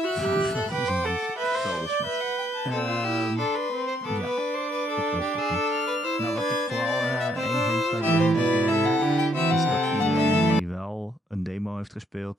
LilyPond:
<<
  \new Staff \with { instrumentName = "Violin" } { \time 4/4 \key g \mixolydian \tempo 4 = 90 fis'''4 d'''4 g'''2 | \key a \minor e'''4 c'''4 d'''2 | e'''8 f'''8 e'''8 gis'''8 a'''4 e'''4 | e''16 c''16 d''8 e''16 fis''8 g''16 e''16 fis''8 g''16 fis''16 e''8 d''16 | }
  \new Staff \with { instrumentName = "Violin" } { \time 4/4 \key g \mixolydian e''4 g''8 fis''8 e''8 d''8 e''16 fis''16 g''16 a''16 | \key a \minor a'16 f'16 g'8 a'16 b'8 c''16 a'16 b'8 c''16 b'16 a'8 g'16 | gis'16 a'8 b'16 c''16 d''16 b'8 c''16 d''8 e''16 c''4 | g'8 b'8 a'8 g'8 fis'8 a'4. | }
  \new Staff \with { instrumentName = "Viola" } { \time 4/4 \key g \mixolydian fis'16 g'8 a'16 b'16 c''16 a'8 b'16 c''8 d''16 b'4 | \key a \minor c'8 e'8 d'8 c'8 b8 d'4.~ | d'4 e'8 d'8 c'8 b8 c'16 d'16 e'16 f'16 | e'2 c'4 a4 | }
  \new Staff \with { instrumentName = "Cello" } { \clef bass \time 4/4 \key g \mixolydian r1 | \key a \minor r1 | r1 | e8 b,8 c8 d8 e8 c8 d8 e8 | }
>>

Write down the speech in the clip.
Vuilnismensen. Vuilnismensen. Ehm, ja, ik weet het ook niet. Nou, wat ik vooral eh, eng vind bij die Avengers game... is dat iedereen die wel een demo heeft gespeeld...